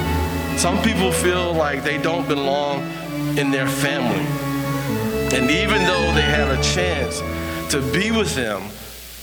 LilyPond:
<<
  \new Staff \with { instrumentName = "Violin" } { \time 4/4 \key a \major \tempo 4 = 142 e''2. r4 | cis'''4. fis'''8 e'''4 d'''4 | cis'''4 e'''8 d'''8 cis'''4. a''8 | e'''4. a'''8 gis'''8 fis'''8 e'''8 d'''8 |
d'''4 cis'''2 r4 | }
  \new Staff \with { instrumentName = "Violin" } { \time 4/4 \key a \major a'4 gis'8 a'8 b'8 cis''8 e''8 cis''16 b'16 | cis''4. fis''8 e''4 d''4 | cis''4 e''8 d''8 cis''4. a'8 | e''4. a''8 gis''8 fis''8 e''8 d''8 |
d''4 cis''2 r4 | }
  \new Staff \with { instrumentName = "Viola" } { \time 4/4 \key a \major cis'2 b4. r8 | cis'4. fis'8 e'4 d'4 | cis'4 e'8 d'8 cis'4. a8 | a'8 a'8 a'8 a'8 a'8 a'8 a'8 a'8 |
a'8 a'8 e'4. a'8 gis'4 | }
  \new Staff \with { instrumentName = "Cello" } { \clef bass \time 4/4 \key a \major e,2.~ e,8 r8 | cis4. fis8 e4 d4 | cis4 e8 d8 cis4. a,8 | cis,4 cis,4 d,4 d,4 |
e,4 e,4 e,4 e,4 | }
>>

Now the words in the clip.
Some people feel like they don't belong in their family. And even though they had a chance to be with them